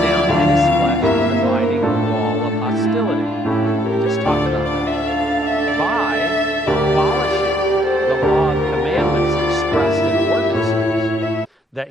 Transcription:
Already playing: grand piano D2 A3 F4 D5, viola F3, cello E4, violin D5
0.29 grand piano D2 A3 F4 D5, cello D4, violin F5
0.66 cello C4
1.02 grand piano G2 A#3 E4 A#4, cello A#3, viola A#3, violin E5
1.42 violin C5
1.63 violin A#4
1.76 violin A#4
1.82 grand piano A2 D4 F4 A4, cello A3, viola D4, violin A4
2.66 viola E4, violin G4
2.86 violin F4
3.05 viola D4, violin E4
3.26 violin F4
3.45 grand piano A2 C#4 E4 A4, viola E4, violin G4
3.66 violin A4
3.86 viola G4, violin A#4
4.06 violin C#5
4.25 grand piano D2 D4 F4 A4, viola D4, cello F4, violin D5
4.46 violin C5
4.65 violin D5
4.87 violin E5
5.07 cello A4, violin F5
5.47 violin E5
5.67 violin D5
5.87 violin E5
6.67 grand piano D2 D4 G4 A#4, viola G4, cello G4, violin D5
7.09 cello F4
7.46 cello G4
7.84 cello A4, violin C5
8.22 grand piano D2 D4 G4 A#4, cello G4, violin A#4
8.63 cello F4
8.97 grand piano D2 D4 F4 A4, viola F4, violin D5
9.02 cello G4
9.38 cello F4
9.72 grand piano G2 A#3 E4 A#4, viola E4, cello E4, violin E5
10.15 cello G4
10.55 grand piano A2 A3 E4 A4, cello E4, violin C#5
11.22 violin E5

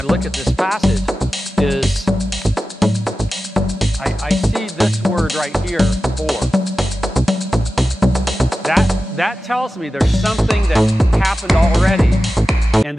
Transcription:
0.09 analog synth bass C2, kick, low conga, shaker
0.22 shaker
0.34 open hi-hat
0.47 analog synth bass C2, shaker
0.59 kick, shaker
0.71 shaker
0.83 analog synth bass G1, open hi-hat, low conga
0.96 shaker
1.08 kick, shaker
1.21 analog synth bass C2, shaker
1.33 open hi-hat
1.46 shaker
1.58 analog synth bass G1, kick, low conga, shaker
1.71 shaker
1.83 analog synth bass G1, open hi-hat
1.96 shaker
2.08 analog synth bass A1, kick, low conga, shaker
2.20 shaker
2.32 open hi-hat
2.45 analog synth bass A1, shaker
2.57 kick, shaker
2.70 shaker
2.82 analog synth bass A2, open hi-hat, low conga
2.95 shaker
3.07 kick, shaker
3.19 analog synth bass A1, shaker
3.31 open hi-hat
3.44 shaker
3.56 analog synth bass G1, kick, low conga, shaker
3.69 shaker
3.81 analog synth bass A1, open hi-hat
3.94 shaker
4.06 analog synth bass A1, kick, shaker
4.19 shaker
4.31 open hi-hat, low conga
4.44 analog synth bass A1, shaker
4.55 kick, shaker
4.68 shaker
4.80 analog synth bass A2, open hi-hat
4.93 shaker
5.05 kick, low conga, shaker
5.18 analog synth bass A1, shaker
5.30 open hi-hat
5.43 shaker
5.55 analog synth bass G1, kick, shaker
5.67 shaker
5.79 analog synth bass A1, open hi-hat, low conga
5.92 shaker
6.04 analog synth bass C2, kick, shaker
6.17 shaker
6.29 kick, open hi-hat
6.42 analog synth bass C2, shaker
6.54 kick, low conga, shaker
6.66 shaker
6.78 analog synth bass G1, kick, open hi-hat
6.91 shaker
7.03 kick, shaker
7.16 analog synth bass C2, shaker
7.28 kick, open hi-hat, low conga
7.41 shaker
7.53 analog synth bass A#1, kick, shaker
7.66 shaker
7.78 analog synth bass C2, kick, open hi-hat
7.90 shaker
8.02 analog synth bass C2, kick, low conga, shaker
8.15 kick, shaker
8.27 kick, open hi-hat
8.40 analog synth bass C2, kick, shaker
8.52 kick, shaker
8.65 kick, shaker
8.77 analog synth bass G1, kick, open hi-hat, low conga
8.90 kick, shaker
10.01 analog synth bass A1, kick, crash, shaker
10.14 low conga, shaker
10.26 open hi-hat
10.39 analog synth bass A1, shaker
10.50 finger snap, kick, shaker
10.63 shaker
10.75 analog synth bass A2, open hi-hat
10.88 shaker
11.00 kick, shaker
11.13 analog synth bass A1, shaker
11.25 open hi-hat
11.38 shaker
11.50 analog synth bass G1, finger snap, kick, shaker
11.63 low conga, shaker
11.74 analog synth bass A1, open hi-hat
11.87 low conga, shaker
11.99 analog synth bass A1, kick, shaker
12.12 low conga, shaker
12.24 open hi-hat
12.37 analog synth bass A1, shaker
12.49 finger snap, kick, shaker
12.62 shaker
12.74 analog synth bass A2, open hi-hat

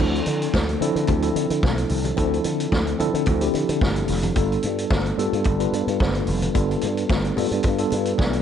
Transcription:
Already playing: tine electric piano F3
0.00 slap bass D2, tine electric piano C4 D4 E4 A4, crash, muted conga
0.15 closed hi-hat
0.26 slap bass D3, closed hi-hat, muted conga
0.42 closed hi-hat
0.54 slap bass D2, kick, snare, high conga
0.69 closed hi-hat
0.80 slap bass D3, tine electric piano F3 C4 D4 E4 A4, closed hi-hat
0.95 slap bass D3, closed hi-hat
1.07 slap bass D2, kick, closed hi-hat, muted conga
1.22 tine electric piano F3 C4 D4 E4 A4, closed hi-hat
1.36 slap bass D3, closed hi-hat
1.50 slap bass D3, closed hi-hat
1.63 slap bass B1, kick, snare, high conga
1.78 closed hi-hat
1.89 slap bass C2, open hi-hat, high conga
2.04 closed hi-hat, high conga
2.16 slap bass D2, tine electric piano F3 C4 D4 E4 A4, kick, closed hi-hat, muted conga
2.34 closed hi-hat
2.44 slap bass D3, closed hi-hat, muted conga
2.60 closed hi-hat
2.72 slap bass D2, kick, snare, high conga
2.87 closed hi-hat
2.99 slap bass D3, tine electric piano F3 C4 D4 E4 A4, closed hi-hat, low conga
3.14 slap bass D3, closed hi-hat
3.26 slap bass D2, kick, closed hi-hat, muted conga
3.40 tine electric piano F3 C4 D4 E4 G4, closed hi-hat
3.54 slap bass D3, closed hi-hat, muted conga
3.69 slap bass D3, closed hi-hat
3.81 slap bass G1, kick, snare, high conga
3.96 closed hi-hat
4.08 slap bass F1, snare, open hi-hat, high conga
4.23 closed hi-hat, high conga
4.35 slap bass G1, tine electric piano G3 B3 D4 F4 A4, kick, closed hi-hat, muted conga
4.52 closed hi-hat
4.63 slap bass G2, closed hi-hat, muted conga
4.78 closed hi-hat
4.90 slap bass G1, kick, snare, high conga
5.06 closed hi-hat
5.17 slap bass G2, tine electric piano G3 B3 D4 F4 A4, closed hi-hat
5.33 slap bass G2, closed hi-hat
5.44 slap bass G1, kick, closed hi-hat, muted conga
5.59 tine electric piano G3 B3 D4 F4 B4, closed hi-hat
5.72 slap bass G2, closed hi-hat
5.87 slap bass G2, closed hi-hat
6.00 slap bass G1, kick, snare, high conga
6.15 closed hi-hat
6.27 slap bass F1, open hi-hat, high conga
6.42 closed hi-hat, high conga
6.54 slap bass G1, tine electric piano G3 B3 D4 F4 A4, kick, closed hi-hat, muted conga
6.71 closed hi-hat
6.81 slap bass G2, closed hi-hat, muted conga
6.97 closed hi-hat
7.10 slap bass G1, kick, snare, high conga
7.24 closed hi-hat
7.36 slap bass G2, tine electric piano G3 B3 D4 F4 A4, open hi-hat, low conga
7.51 slap bass G2, closed hi-hat
7.63 slap bass G2, kick, closed hi-hat, muted conga
7.78 tine electric piano G3 B3 D4 F4 A4, closed hi-hat
7.91 slap bass G2, tine electric piano B4, closed hi-hat, muted conga
8.05 closed hi-hat
8.18 slap bass B1, tine electric piano D5, kick, snare, high conga
8.33 closed hi-hat

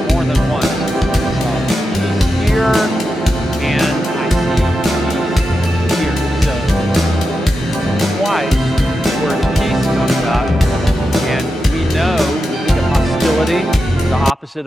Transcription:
0.09 fingered electric bass C3, kick, ride
0.35 fingered electric bass C2, tonewheel organ E3 G3 C4, kick, ride
0.62 fingered electric bass A1, snare, ride
0.88 tonewheel organ G4, ride
1.02 kick
1.14 kick, ride
1.19 tonewheel organ G4
1.29 fingered electric bass C2, tonewheel organ D#4
1.41 ride
1.45 tonewheel organ E3 G3 C4
1.68 fingered electric bass A2, snare, ride
1.94 fingered electric bass G2, ride
2.00 tonewheel organ C4
2.21 fingered electric bass F2, kick, ride
2.46 fingered electric bass C2, tonewheel organ F3 A3 C4, kick, ride
2.73 fingered electric bass A2, snare, ride
3.00 ride
3.26 kick, ride
3.39 fingered electric bass D2
3.53 ride
3.66 fingered electric bass C2
3.79 snare, ride
4.03 tonewheel organ B4 C5, ride
4.07 tonewheel organ A4
4.31 fingered electric bass F3, tonewheel organ F3 A3 C4 A4, kick, ride
4.35 tonewheel organ C5
4.57 fingered electric bass F2, tonewheel organ C5, kick, ride
4.61 tonewheel organ A4
4.84 fingered electric bass D2, tonewheel organ F4 A4, snare, ride
5.10 tonewheel organ F3 A3 C4 F4, ride
5.15 tonewheel organ A4
5.37 tonewheel organ F4 A4, kick, ride
5.50 fingered electric bass F2
5.63 tonewheel organ A4, ride
5.89 fingered electric bass F3, snare, ride
6.03 fingered electric bass C#2
6.17 ride
6.42 fingered electric bass C2, kick, ride
6.68 fingered electric bass G2, tonewheel organ E3 G3 C4, kick, ride
6.94 fingered electric bass E2, snare, ride
7.21 ride
7.47 kick, ride
7.60 fingered electric bass A1
7.73 tonewheel organ E3 G3 C4, ride
7.85 fingered electric bass G2
7.99 snare, ride
8.24 tonewheel organ B4, ride
8.28 tonewheel organ E4 C5
8.51 fingered electric bass C3, tonewheel organ E4, kick, ride
8.56 tonewheel organ C5
8.78 fingered electric bass C2, tonewheel organ E4 C5, kick, ride
9.04 fingered electric bass A1, tonewheel organ C4 A4, snare, ride
9.29 tonewheel organ E3 G3 C4 A4, ride
9.43 kick
9.56 tonewheel organ C4 A4, kick, ride
9.68 fingered electric bass C2
9.83 tonewheel organ E4 G4, ride
10.08 fingered electric bass C3, snare, ride
10.20 fingered electric bass A1
10.35 kick
10.48 floor tom
10.61 fingered electric bass G1, tonewheel organ D3 G3 B3, kick, ride, splash
10.87 fingered electric bass D2, kick, ride
11.13 fingered electric bass B1, snare, ride
11.39 ride
11.64 kick, ride
11.79 fingered electric bass E1
11.90 ride
12.04 fingered electric bass D2
12.18 snare, ride
12.43 ride
12.53 tonewheel organ G5
12.68 fingered electric bass F1, tonewheel organ F3 A3 C4 F5, kick, ride
12.89 tonewheel organ E5
12.95 fingered electric bass F1, kick, ride
13.05 tonewheel organ D5
13.20 fingered electric bass D2, tonewheel organ C5, snare, ride
13.43 tonewheel organ A4, ride
13.49 tonewheel organ F3 A3 C4
13.61 tonewheel organ G4
13.73 kick, ride
13.79 tonewheel organ F#4
13.86 fingered electric bass F1
13.96 tonewheel organ F4, ride
14.15 tonewheel organ E4
14.26 fingered electric bass F2, ride

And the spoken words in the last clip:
more than once. I saw peace here, and I see peace here. So, twice the word peace comes up, and we know when we think of hostility, it's the opposite